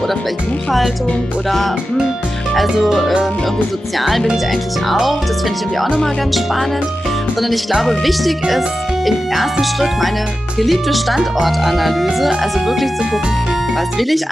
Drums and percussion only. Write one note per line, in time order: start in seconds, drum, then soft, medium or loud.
0.16 low bongo medium
0.16 high conga medium
0.16 short guiro medium
0.16 maracas soft
0.39 high bongo medium
0.39 high conga soft
0.39 long guiro medium
0.39 claves medium
0.39 maracas medium
0.62 high conga soft
0.62 maracas soft
0.84 high bongo medium
0.84 high conga medium
0.84 short guiro medium
0.84 maracas medium
1.07 high conga soft
1.07 low conga medium
1.07 short guiro medium
1.07 claves medium
1.07 maracas soft
1.31 high bongo medium
1.31 high conga soft
1.31 long guiro medium
1.31 maracas medium
1.54 high conga soft
1.54 maracas soft
1.77 high bongo medium
1.77 low bongo medium
1.77 high conga soft
1.77 short guiro medium
1.77 claves medium
1.77 maracas medium
2.00 high conga medium
2.00 short guiro medium
2.00 maracas soft
2.23 high bongo medium
2.23 high conga soft
2.23 long guiro medium
2.23 maracas medium
2.46 high bongo soft
2.46 high conga soft
2.46 maracas soft
2.69 high bongo medium
2.69 high conga medium
2.69 short guiro medium
2.69 claves medium
2.69 maracas medium
2.92 high conga soft
2.92 short guiro medium
2.92 maracas soft
3.15 high bongo medium
3.15 high conga soft
3.15 long guiro medium
3.15 maracas medium
3.38 high bongo soft
3.38 high conga soft
3.38 claves medium
3.38 maracas soft
3.61 high bongo medium
3.61 low bongo medium
3.61 high conga medium
3.61 short guiro medium
3.61 maracas medium
3.84 high bongo soft
3.84 high conga medium
3.84 short guiro medium
3.84 maracas soft
4.07 high bongo medium
4.07 high conga soft
4.07 long guiro medium
4.07 claves medium
4.07 maracas medium
4.30 high conga soft
4.30 maracas soft
4.53 high bongo medium
4.53 high conga loud
4.53 short guiro medium
4.53 maracas medium
4.76 high conga soft
4.76 low conga medium
4.76 short guiro medium
4.76 claves medium
4.76 maracas soft
4.99 high bongo medium
4.99 high conga soft
4.99 long guiro medium
4.99 maracas medium
5.22 high conga soft
5.22 maracas soft
5.44 high bongo medium
5.44 low bongo medium
5.44 high conga soft
5.44 short guiro medium
5.44 claves medium
5.44 maracas medium
5.68 high conga medium
5.68 short guiro medium
5.68 maracas soft
5.90 high bongo medium
5.90 high conga soft
5.90 long guiro medium
5.90 maracas medium
6.13 high bongo soft
6.13 high conga soft
6.13 maracas soft
6.36 high bongo medium
6.36 high conga medium
6.36 short guiro medium
6.36 claves medium
6.36 maracas medium
6.59 high conga soft
6.59 short guiro medium
6.59 maracas soft
6.82 high bongo medium
6.82 high conga soft
6.82 long guiro medium
6.82 maracas medium
7.05 high bongo soft
7.05 high conga soft
7.05 claves medium
7.05 maracas soft
7.28 high bongo medium
7.28 low bongo medium
7.28 high conga medium
7.28 short guiro medium
7.28 maracas medium
7.51 high bongo soft
7.51 high conga medium
7.51 short guiro medium
7.51 maracas soft
7.74 high bongo medium
7.74 high conga soft
7.74 long guiro medium
7.74 claves medium
7.74 maracas medium
7.97 high bongo soft
7.97 high conga soft
7.97 maracas soft
8.19 high bongo medium
8.19 high conga loud
8.19 short guiro medium
8.19 maracas soft
8.42 high bongo soft
8.42 low conga medium
8.42 short guiro medium
8.42 claves medium
8.42 maracas medium
8.66 high bongo medium
8.66 high conga soft
8.66 long guiro medium
8.66 maracas medium
8.89 high conga soft
8.89 maracas soft
9.11 high bongo soft
9.11 low bongo medium
9.11 high conga medium
9.11 short guiro medium
9.11 claves medium
9.11 maracas soft
9.34 high bongo soft
9.34 high conga medium
9.34 short guiro medium
9.34 maracas medium
9.57 high bongo medium
9.57 high conga soft
9.57 long guiro medium
9.57 maracas medium
9.80 high bongo soft
9.80 high conga soft
9.80 maracas soft
10.03 high bongo medium
10.03 high conga loud
10.03 short guiro medium
10.03 claves medium
10.03 maracas soft
10.26 high bongo soft
10.26 high conga soft
10.26 short guiro medium
10.26 maracas medium
10.49 high bongo medium
10.49 high conga soft
10.49 long guiro medium
10.49 maracas medium
10.71 high conga soft
10.71 claves medium
10.71 maracas soft
10.94 high bongo soft
10.94 low bongo medium
10.94 high conga medium
10.94 short guiro medium
10.94 maracas soft
11.17 high bongo soft
11.17 high conga medium
11.17 short guiro medium
11.17 maracas medium
11.40 high bongo medium
11.40 high conga soft
11.40 long guiro medium
11.40 claves medium
11.40 maracas medium
11.63 high bongo soft
11.63 maracas soft
11.86 high bongo medium
11.86 high conga loud
11.86 short guiro medium
11.86 maracas soft
12.08 high bongo soft
12.08 low conga medium
12.08 short guiro medium
12.08 claves medium
12.08 maracas medium
12.31 high bongo medium
12.31 high conga soft
12.31 long guiro medium
12.31 maracas medium
12.55 high conga soft
12.55 maracas soft
12.77 high bongo soft
12.77 low bongo medium
12.77 high conga medium
12.77 short guiro medium
12.77 claves medium
12.77 maracas soft
13.00 high bongo soft
13.00 high conga medium
13.00 short guiro medium
13.00 maracas medium
13.23 high bongo medium
13.23 long guiro medium
13.23 maracas medium
13.46 high bongo soft
13.46 high conga soft
13.46 maracas soft
13.69 high bongo medium
13.69 high conga medium
13.69 short guiro medium
13.69 claves medium
13.69 maracas soft
13.91 high bongo soft
13.91 high conga soft
13.91 short guiro medium
13.91 maracas medium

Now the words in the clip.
oder vielleicht Buchhaltung oder mh, hm, also ähm, irgendwie sozial bin ich eigentlich auch. Das finde ich irgendwie auch nochmal ganz spannend. Sondern ich glaube, wichtig ist, im ersten Schritt meine geliebte Standortanalyse, also wirklich zu gucken, was will ich mhm.